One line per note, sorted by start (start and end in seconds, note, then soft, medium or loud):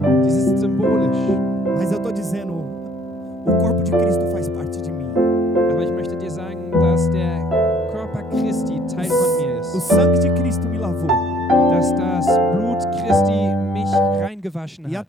0.03 0.86 C3 medium
0.03 0.82 G4 medium
0.03 0.87 D5 medium
0.47 1.27 G3 soft
0.83 1.64 E4 medium
0.83 1.64 C5 medium
0.87 2.54 C3 soft
1.28 3.00 G3 soft
1.65 2.98 E4 soft
1.65 2.97 C5 medium
3.47 6.70 F2 soft
3.47 3.91 A4 soft
3.47 5.11 C5 soft
3.47 3.92 E5 medium
3.92 5.14 F4 soft
3.92 5.14 A4 soft
3.92 5.20 D5 medium
5.15 6.70 F3 soft
5.15 6.71 A3 soft
5.15 6.71 C4 soft
5.15 5.55 F4 soft
5.15 5.54 A4 soft
5.15 5.54 C5 medium
5.55 6.71 F4 soft
5.55 6.71 A4 soft
5.55 6.78 C5 medium
6.72 9.86 E2 medium
6.72 7.49 B4 medium
7.51 9.06 A4 medium
7.51 9.06 C5 soft
7.51 9.14 E5 medium
8.31 9.85 A3 soft
8.31 9.86 C4 soft
9.10 9.92 B4 medium
9.90 13.06 F2 medium
9.90 11.46 A4 medium
9.90 11.12 D5 medium
11.09 11.46 A5 medium
11.50 13.06 F3 soft
11.50 13.06 C4 soft
11.50 13.06 D4 soft
11.50 12.27 C5 medium
11.50 13.07 D5 medium
11.50 12.31 G5 medium
12.27 13.05 A4 medium
12.27 13.06 C5 medium
12.27 13.11 F5 medium
13.09 14.30 G2 medium
13.09 13.93 B4 medium
13.09 13.93 D5 medium
13.09 13.91 G5 medium
13.93 14.30 B4 medium
13.93 14.30 D5 medium
13.93 14.30 G5 medium